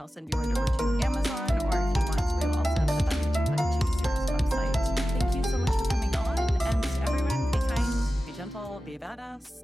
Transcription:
0.32 808-style bass G1, ambient pad G3 D4 F4 A#4, grand piano A#3 A#4, synth bell A#5, kick, closed hi-hat
0.44 closed hi-hat
0.55 grand piano C4 C5, closed hi-hat
0.67 808-style bass G1, kick, closed hi-hat
0.79 grand piano A#3 A#4, synth bell C6, closed hi-hat
1.02 808-style bass G1, grand piano D4 D5, synth bell A#5, kick, closed hi-hat
1.14 closed hi-hat
1.25 finger snap, snare, closed hi-hat
1.37 closed hi-hat
1.48 808-style bass G1, grand piano E4 E5, kick, closed hi-hat
1.60 closed hi-hat
1.72 grand piano F4 F5, synth bell A5, closed hi-hat
1.95 808-style bass G1, grand piano G4 G5, synth bell A#5, kick, closed hi-hat
2.01 closed hi-hat
2.07 closed hi-hat
2.12 closed hi-hat
2.17 808-style bass D2, ambient pad D3 A3 C4, grand piano F4 F5, synth bell A5, kick, closed hi-hat
2.30 closed hi-hat
2.41 grand piano D4 D5, closed hi-hat
2.53 closed hi-hat
2.65 grand piano E4 E5, synth bell G5, closed hi-hat
2.76 808-style bass D3, kick
2.88 grand piano D4 D5, synth bell A5, open hi-hat
3.00 808-style bass D2, kick, closed hi-hat
3.11 finger snap, snare, closed hi-hat
3.23 closed hi-hat
3.34 grand piano E4 E5, closed hi-hat
3.46 808-style bass D3, closed hi-hat
3.58 grand piano F4 F5, synth bell A#5, closed hi-hat
3.64 808-style bass D2
3.81 808-style bass D2, synth bell C6, kick, closed hi-hat
3.87 closed hi-hat
3.93 closed hi-hat
3.99 closed hi-hat
4.04 808-style bass F1, ambient pad F3 G4 A4, grand piano C4 C5, synth bell A5, kick, closed hi-hat
4.16 closed hi-hat
4.27 grand piano D4 D5, closed hi-hat
4.39 808-style bass F1, kick, closed hi-hat
4.51 grand piano C4 C5, synth bell A#5, closed hi-hat
4.74 808-style bass F1, grand piano E4 E5, synth bell A5, kick, closed hi-hat
4.86 closed hi-hat
4.97 finger snap, snare, closed hi-hat
5.09 closed hi-hat
5.20 808-style bass F1, grand piano F4 F5, kick, closed hi-hat
5.32 closed hi-hat
5.43 grand piano G4 G5, synth bell G5, closed hi-hat
5.56 808-style bass F2
5.67 808-style bass F1, grand piano A4 A5, synth bell A#5, kick, closed hi-hat
5.73 closed hi-hat
5.79 closed hi-hat
5.85 closed hi-hat
5.90 808-style bass C2, ambient pad C3 E4, grand piano G4 G5, synth bell A5, kick, closed hi-hat
6.02 closed hi-hat
6.14 808-style bass C2, grand piano E4 E5, finger snap, kick, snare, closed hi-hat
6.25 closed hi-hat
6.37 grand piano F4 F5, synth bell G5, closed hi-hat
6.49 808-style bass C2, kick
6.60 grand piano E4 E5, synth bell D6, open hi-hat
6.72 808-style bass C2, kick, closed hi-hat
6.83 finger snap, snare, closed hi-hat
6.95 closed hi-hat
7.07 grand piano D4 D5, synth bell C6, closed hi-hat
7.18 closed hi-hat
7.30 808-style bass C3, synth bell A#5, closed hi-hat
7.42 808-style bass C2
7.53 808-style bass C2, grand piano C4 C5, synth bell C6, kick, closed hi-hat
7.61 closed hi-hat
7.69 closed hi-hat
7.76 808-style bass G1, grand piano A#3, synth bell A#5, kick, closed hi-hat, crash
7.84 closed hi-hat
7.92 closed hi-hat

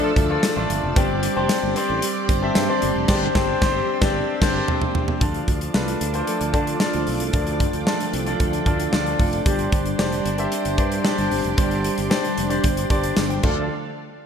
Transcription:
Already playing: analog polysynth F3 D4 A4, clean electric guitar F3 A3 D4, grand piano A3 D4 F4 A4 D5 E5, string machine F4 D5 A5 E6
0.16 fretless electric bass D2, clean electric guitar G3, kick, closed hi-hat
0.30 clean electric guitar A3, grand piano A3 D4 F4 A4 D5
0.43 clean electric guitar D4, snare, closed hi-hat, tambourine
0.56 fretless electric bass A1, grand piano A3 D4 F4 A4 D5
0.69 fretless electric bass G1, clean electric guitar F3, closed hi-hat
0.83 fretless electric bass F1
0.95 fretless electric bass G1, clean electric guitar G3 D4, grand piano C4 D4 G4 C5 D5, string machine G4 C6 D6, kick, closed hi-hat
1.23 clean electric guitar G3, closed hi-hat
1.36 fretless electric bass F1, grand piano C4 D4 G4 C5 D5
1.49 clean electric guitar C4, snare, closed hi-hat, tambourine
1.63 fretless electric bass G1
1.76 grand piano C4 D4 G4 C5 D5, clean electric guitar D4, closed hi-hat
1.90 fretless electric bass A1
2.02 clean electric guitar G3, closed hi-hat
2.29 fretless electric bass G1, clean electric guitar C4, kick, closed hi-hat
2.42 grand piano C4 D4 G4 C5 E5
2.55 fretless electric bass G2, clean electric guitar D4, snare, closed hi-hat, tambourine
2.69 grand piano C4 D4 G4 C5 D5
2.82 fretless electric bass G1, clean electric guitar G3, closed hi-hat
2.96 fretless electric bass F1
3.08 fretless electric bass G1, clean electric guitar G3 D4, grand piano C4 D4 G4 C5 D5, string machine E6, kick, snare, crash
3.35 fretless electric bass G1, grand piano C4 D4 G4 C5, kick, snare
3.61 fretless electric bass G1, grand piano C4 D4 G4 C5, kick, snare
4.01 fretless electric bass G1, grand piano C4 D4 G4 C5 D5, kick, snare
4.42 fretless electric bass G1, grand piano C4 D4 G4 C5 D5, kick, snare, crash
4.68 floor tom
4.81 floor tom
4.95 floor tom
5.08 floor tom
5.21 fretless electric bass D2, clean electric guitar F3, grand piano D4 F4 A4 D5, string machine F4 D5 A5 D6, kick, closed hi-hat
5.34 closed hi-hat
5.48 fretless electric bass D2, clean electric guitar F3, kick, closed hi-hat
5.61 closed hi-hat
5.74 fretless electric bass C2, clean electric guitar A3, grand piano D4 F4 A4 B4, snare
5.88 closed hi-hat
6.01 fretless electric bass D2, clean electric guitar D4, closed hi-hat
6.14 grand piano D4 F4 A4 C5, closed hi-hat
6.27 analog polysynth F3 D4 A4, clean electric guitar A3, closed hi-hat
6.41 fretless electric bass D2, closed hi-hat
6.53 fretless electric bass D3, grand piano D4 F4 A4 D5, clean electric guitar D4, kick, closed hi-hat
6.67 closed hi-hat
6.80 clean electric guitar F3, grand piano D4 F4 A4 D5, snare
6.93 fretless electric bass D2, closed hi-hat
7.07 fretless electric bass B1, clean electric guitar A3, open hi-hat
7.20 fretless electric bass C2, closed hi-hat
7.33 fretless electric bass D2, clean electric guitar F3, grand piano D4 F4 A4 D5, string machine G5, kick, closed hi-hat
7.47 closed hi-hat
7.60 clean electric guitar F3, kick, closed hi-hat
7.73 fretless electric bass D2, closed hi-hat
7.86 clean electric guitar A3, grand piano D4 F4 A4 D5, snare
8.00 closed hi-hat
8.13 fretless electric bass C2, clean electric guitar D4, closed hi-hat
8.26 grand piano D4 F4 A4 D5, closed hi-hat
8.40 fretless electric bass D2, clean electric guitar A3, kick, closed hi-hat
8.53 closed hi-hat
8.66 fretless electric bass D2, grand piano D4 F4 A4 D5, clean electric guitar D4, kick, closed hi-hat
8.80 closed hi-hat
8.93 fretless electric bass D2, clean electric guitar F3, grand piano D4 F4 A4 D5, snare
9.06 closed hi-hat
9.19 fretless electric bass F1, clean electric guitar A3, kick, open hi-hat
9.33 closed hi-hat
9.45 fretless electric bass G1, analog polysynth G3 D4 C5, clean electric guitar G3, grand piano D4 G4 C5 D5, string machine G4 D5 C6 D6, kick, closed hi-hat
9.59 closed hi-hat
9.72 fretless electric bass G1, clean electric guitar G3, kick, closed hi-hat
9.86 closed hi-hat
9.98 fretless electric bass F1, clean electric guitar C4, grand piano D4 G4 C5 D5, snare
10.12 closed hi-hat
10.25 fretless electric bass G1, clean electric guitar D4, closed hi-hat
10.38 grand piano D4 G4 C5 E5, closed hi-hat
10.52 clean electric guitar C4, closed hi-hat
10.65 fretless electric bass G1, closed hi-hat
10.77 fretless electric bass G2, grand piano D4 G4 C5 D5, clean electric guitar D4, kick, closed hi-hat
10.92 closed hi-hat
11.04 clean electric guitar G3, grand piano D4 G4 C5 D5, snare
11.18 fretless electric bass G1, closed hi-hat
11.31 fretless electric bass G1, clean electric guitar C4, open hi-hat
11.44 fretless electric bass F1, closed hi-hat
11.57 fretless electric bass G1, clean electric guitar G3, grand piano D4 G4 C5 D5, kick, closed hi-hat
11.71 closed hi-hat
11.84 clean electric guitar G3, closed hi-hat
11.98 fretless electric bass G1, closed hi-hat
12.10 clean electric guitar C4, grand piano D4 G4 C5 D5, snare, tambourine
12.25 closed hi-hat
12.38 fretless electric bass F1, clean electric guitar D4, closed hi-hat
12.49 grand piano D4 G4 C5 D5, closed hi-hat
12.64 fretless electric bass G1, clean electric guitar C4, kick, closed hi-hat
12.77 closed hi-hat
12.90 fretless electric bass G1, grand piano D4 G4 C5 D5, clean electric guitar D4, kick, closed hi-hat
13.04 closed hi-hat
13.17 fretless electric bass G1, clean electric guitar G3, snare, tambourine
13.30 grand piano D5 G5, closed hi-hat
13.43 fretless electric bass D2, string machine D3 D4 A4 F5, clean electric guitar F3 A3 D4, analog polysynth F3 D4 A4, grand piano D4 F4 A4 D5, kick, crash

